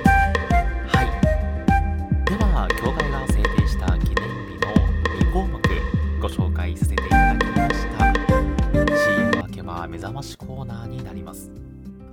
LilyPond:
<<
  \new Staff \with { instrumentName = "Flute" } { \time 4/4 \key ees \major \tempo 4 = 102 g''8 r16 f''16 r8 g''16 r16 ees''16 r8 g''16 r4 | r1 | r1 | g''8 r16 f''16 r8 g''16 r16 c''16 r8 d''16 d''8. r16 | }
  \new Staff \with { instrumentName = "Synth stab" } { \clef bass \time 4/4 \key ees \major r1 | r1 | r1 | <d g bes d'>8. <d g bes d'>16 r8 <d g bes d'>16 r16 <d g bes d'>16 r8 <d g bes d'>16 r8 <d g bes d'>16 r16 | }
  \new Staff \with { instrumentName = "808-style bass" } { \clef bass \time 4/4 \key ees \major ees,8. bes,,8. c,8 d,8. ees,8. c,8 | g,,8. aes,,8. g,,8 c,8. bes,,16 r4 | ees,8. bes,,8. c,8 d,8. ees,8. c,8 | g,,8. aes,,8. g,,8 c,8. bes,,16 r4 | }
  \new DrumStaff \with { instrumentName = "Drums" } \drummode { \time 4/4 bd8 ss16 bd16 r8 <bd ss>8 bd8. bd16 r8. ss16 | bd8 ss16 bd16 ss8 bd16 ss16 bd8 bd8 ss8. ss16 | bd8 ss16 bd16 r8 <bd ss>8 r4 r8. ss16 | bd8 ss16 bd16 ss8 bd16 ss16 bd8 bd8 ss8. ss16 | }
>>